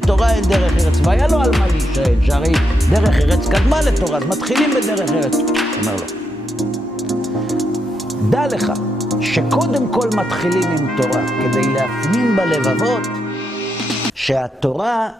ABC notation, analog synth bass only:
X:1
M:4/4
L:1/16
Q:"Swing 16ths" 1/4=119
K:Bbmix
V:1 name="Analog synth bass" clef=bass
C,,2 z C,, z C,, E,,3 z C,,3 z G,,, z | C,,2 z C,, z C,, E,,4 z G,,,4 z | z16 | z16 |
z16 | z16 | z16 |]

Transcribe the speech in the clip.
תורה אין דרך ארץ. והיה לו על מה להישען, שהרי דרך ארץ קדמה לתורה, אז מתחילים בדרך ארץ. אומר לו, דע לך שקודם כל מתחילים עם תורה, כדי להפנים בלבבות שהתורה